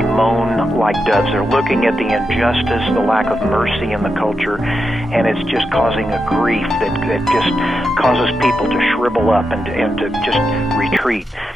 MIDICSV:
0, 0, Header, 1, 2, 480
1, 0, Start_track
1, 0, Tempo, 574163
1, 952, Time_signature, 4, 2, 24, 8
1, 9171, End_track
2, 0, Start_track
2, 0, Title_t, "Grand piano"
2, 0, Program_c, 0, 0
2, 0, Note_on_c, 0, 35, 70
2, 0, Note_on_c, 0, 47, 73
2, 0, Note_on_c, 0, 68, 64
2, 0, Note_on_c, 0, 76, 97
2, 410, Note_off_c, 0, 35, 0
2, 411, Note_off_c, 0, 47, 0
2, 470, Note_on_c, 0, 52, 53
2, 477, Note_on_c, 0, 56, 50
2, 477, Note_on_c, 0, 62, 57
2, 756, Note_off_c, 0, 76, 0
2, 774, Note_off_c, 0, 68, 0
2, 787, Note_on_c, 0, 80, 89
2, 813, Note_off_c, 0, 52, 0
2, 816, Note_off_c, 0, 56, 0
2, 817, Note_off_c, 0, 62, 0
2, 940, Note_on_c, 0, 81, 94
2, 950, Note_off_c, 0, 80, 0
2, 954, Note_on_c, 0, 33, 69
2, 971, Note_on_c, 0, 72, 67
2, 1015, Note_off_c, 0, 81, 0
2, 1264, Note_on_c, 0, 81, 91
2, 1370, Note_off_c, 0, 33, 0
2, 1429, Note_on_c, 0, 57, 48
2, 1431, Note_on_c, 0, 55, 52
2, 1436, Note_on_c, 0, 60, 59
2, 1717, Note_off_c, 0, 81, 0
2, 1750, Note_on_c, 0, 79, 88
2, 1772, Note_off_c, 0, 57, 0
2, 1773, Note_off_c, 0, 55, 0
2, 1775, Note_off_c, 0, 60, 0
2, 1886, Note_off_c, 0, 72, 0
2, 1912, Note_on_c, 0, 28, 74
2, 2215, Note_off_c, 0, 79, 0
2, 2228, Note_on_c, 0, 79, 84
2, 2329, Note_off_c, 0, 28, 0
2, 2397, Note_on_c, 0, 55, 51
2, 2398, Note_on_c, 0, 57, 47
2, 2400, Note_on_c, 0, 59, 46
2, 2405, Note_on_c, 0, 60, 63
2, 2709, Note_on_c, 0, 76, 76
2, 2726, Note_off_c, 0, 79, 0
2, 2735, Note_off_c, 0, 55, 0
2, 2736, Note_off_c, 0, 57, 0
2, 2737, Note_off_c, 0, 59, 0
2, 2739, Note_off_c, 0, 60, 0
2, 2854, Note_off_c, 0, 76, 0
2, 2854, Note_on_c, 0, 75, 72
2, 2873, Note_on_c, 0, 55, 62
2, 2876, Note_on_c, 0, 39, 61
2, 2876, Note_on_c, 0, 67, 51
2, 3289, Note_off_c, 0, 55, 0
2, 3290, Note_off_c, 0, 39, 0
2, 3351, Note_on_c, 0, 53, 52
2, 3356, Note_on_c, 0, 55, 47
2, 3358, Note_on_c, 0, 61, 47
2, 3363, Note_on_c, 0, 63, 59
2, 3634, Note_off_c, 0, 75, 0
2, 3692, Note_off_c, 0, 53, 0
2, 3694, Note_off_c, 0, 55, 0
2, 3695, Note_off_c, 0, 61, 0
2, 3698, Note_off_c, 0, 63, 0
2, 3798, Note_off_c, 0, 67, 0
2, 3834, Note_on_c, 0, 34, 70
2, 4249, Note_off_c, 0, 34, 0
2, 4312, Note_on_c, 0, 55, 46
2, 4313, Note_on_c, 0, 53, 55
2, 4316, Note_on_c, 0, 61, 50
2, 4317, Note_on_c, 0, 63, 59
2, 4646, Note_on_c, 0, 79, 77
2, 4652, Note_off_c, 0, 55, 0
2, 4653, Note_off_c, 0, 53, 0
2, 4654, Note_off_c, 0, 61, 0
2, 4655, Note_off_c, 0, 63, 0
2, 4688, Note_off_c, 0, 79, 0
2, 4793, Note_on_c, 0, 76, 82
2, 4796, Note_on_c, 0, 38, 62
2, 4799, Note_on_c, 0, 72, 55
2, 5117, Note_on_c, 0, 79, 78
2, 5128, Note_off_c, 0, 76, 0
2, 5210, Note_off_c, 0, 38, 0
2, 5258, Note_off_c, 0, 79, 0
2, 5271, Note_on_c, 0, 60, 45
2, 5274, Note_on_c, 0, 53, 53
2, 5276, Note_on_c, 0, 62, 57
2, 5278, Note_on_c, 0, 79, 78
2, 5604, Note_on_c, 0, 81, 100
2, 5610, Note_off_c, 0, 79, 0
2, 5612, Note_off_c, 0, 60, 0
2, 5613, Note_off_c, 0, 53, 0
2, 5615, Note_off_c, 0, 62, 0
2, 5720, Note_off_c, 0, 72, 0
2, 5751, Note_on_c, 0, 33, 71
2, 6078, Note_on_c, 0, 83, 113
2, 6094, Note_off_c, 0, 81, 0
2, 6168, Note_off_c, 0, 33, 0
2, 6228, Note_on_c, 0, 53, 56
2, 6232, Note_on_c, 0, 62, 58
2, 6235, Note_on_c, 0, 60, 47
2, 6524, Note_off_c, 0, 83, 0
2, 6559, Note_on_c, 0, 84, 93
2, 6571, Note_off_c, 0, 53, 0
2, 6573, Note_off_c, 0, 62, 0
2, 6574, Note_off_c, 0, 60, 0
2, 6715, Note_off_c, 0, 84, 0
2, 6718, Note_on_c, 0, 35, 67
2, 6721, Note_on_c, 0, 81, 95
2, 6736, Note_on_c, 0, 74, 66
2, 7042, Note_on_c, 0, 83, 101
2, 7043, Note_off_c, 0, 74, 0
2, 7052, Note_off_c, 0, 81, 0
2, 7056, Note_on_c, 0, 74, 63
2, 7133, Note_off_c, 0, 35, 0
2, 7195, Note_on_c, 0, 57, 56
2, 7199, Note_on_c, 0, 59, 49
2, 7202, Note_on_c, 0, 62, 58
2, 7536, Note_off_c, 0, 57, 0
2, 7538, Note_off_c, 0, 59, 0
2, 7539, Note_off_c, 0, 62, 0
2, 7677, Note_on_c, 0, 40, 74
2, 7968, Note_off_c, 0, 83, 0
2, 7974, Note_off_c, 0, 74, 0
2, 8093, Note_off_c, 0, 40, 0
2, 8161, Note_on_c, 0, 56, 55
2, 8166, Note_on_c, 0, 62, 50
2, 8168, Note_on_c, 0, 64, 63
2, 8478, Note_on_c, 0, 80, 89
2, 8500, Note_off_c, 0, 56, 0
2, 8502, Note_off_c, 0, 62, 0
2, 8503, Note_off_c, 0, 64, 0
2, 8630, Note_on_c, 0, 81, 101
2, 8636, Note_off_c, 0, 80, 0
2, 8644, Note_on_c, 0, 33, 68
2, 8651, Note_on_c, 0, 72, 74
2, 8941, Note_off_c, 0, 81, 0
2, 8953, Note_on_c, 0, 81, 100
2, 9058, Note_off_c, 0, 33, 0
2, 9126, Note_on_c, 0, 57, 55
2, 9130, Note_on_c, 0, 55, 50
2, 9131, Note_on_c, 0, 60, 49
2, 9135, Note_on_c, 0, 67, 61
2, 9171, Note_off_c, 0, 55, 0
2, 9171, Note_off_c, 0, 57, 0
2, 9171, Note_off_c, 0, 60, 0
2, 9171, Note_off_c, 0, 67, 0
2, 9171, Note_off_c, 0, 72, 0
2, 9171, Note_off_c, 0, 81, 0
2, 9171, End_track
0, 0, End_of_file